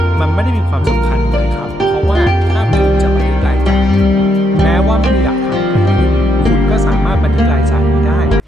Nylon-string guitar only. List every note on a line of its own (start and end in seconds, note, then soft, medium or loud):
0.00 0.83 A#4 medium
0.87 1.31 A#4 loud
1.33 1.77 D5 medium
1.80 2.13 G4 medium
2.15 2.26 F4 medium
2.27 2.48 G4 medium
2.50 2.71 G4 medium
2.73 3.17 G3 loud
3.19 3.63 D#3 medium
3.66 4.55 G3 loud
4.59 5.03 G3 loud
5.06 5.49 C4 medium
5.52 5.85 F3 medium
5.87 6.42 G3 medium
6.45 6.89 A#3 loud
6.92 7.35 G3 medium
7.38 8.27 A#3 medium
8.31 8.40 A#3 loud